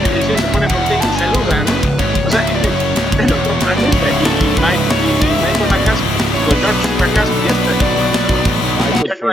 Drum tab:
CC |--------|--------|--------|--------|
RD |xxxxxxxx|xxxxxxxx|xxxxxxx-|--------|
HH |--------|--------|--------|oooooooo|
SD |--o---o-|--o---o-|--o---oo|--o---o-|
BD |o--oo---|oo-ooo--|o--oo---|o--oo---|

CC |--------|x-------|--------|
RD |--------|--------|--------|
HH |oooooooo|-ooooooo|oooooo--|
SD |--o---o-|--o---o-|--o---oo|
BD |o--oo---|o--oo---|o--oo---|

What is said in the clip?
televisión y se pone contenta y saluda, ¿no? O sea, está en otro planeta. Y, y, Mike, y Michael McCaskey, digo, George McCaskey ya está, ya estoy cambiando el nombre. Michael